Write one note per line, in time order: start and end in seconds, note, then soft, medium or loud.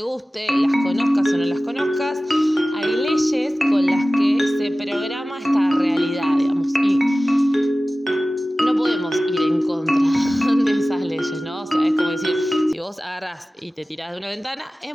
0.49 0.74 C#4 medium
0.74 1.00 A#3 medium
1.00 1.26 C#4 medium
1.26 1.78 G#4 medium
1.79 2.31 F#4 medium
2.31 2.57 D#4 medium
2.57 2.83 F4 medium
2.83 3.09 F#4 medium
3.08 3.61 D#4 medium
3.61 3.87 C#4 medium
3.88 4.14 A#3 medium
4.14 4.40 C#4 medium
4.40 4.92 G#4 medium
4.92 5.44 F4 medium
5.45 5.71 C#4 medium
5.71 5.97 D#4 medium
5.97 6.23 F4 medium
6.23 6.74 C#4 medium
6.76 7.01 C#4 medium
7.01 7.27 A#3 medium
7.28 7.54 C#4 medium
7.54 8.06 G#4 medium
8.07 8.58 F#4 medium
8.59 8.85 D#4 medium
8.85 9.11 F4 medium
9.12 9.37 F#4 medium
9.37 9.89 D#4 medium
9.89 10.15 C#4 medium
10.15 10.41 A#3 medium
10.41 10.67 C#4 medium
10.67 11.20 G#4 medium
11.19 11.72 F4 medium
11.71 11.98 D#4 medium
11.99 12.25 F4 medium
12.25 12.51 F#4 medium
12.52 12.73 D#4 medium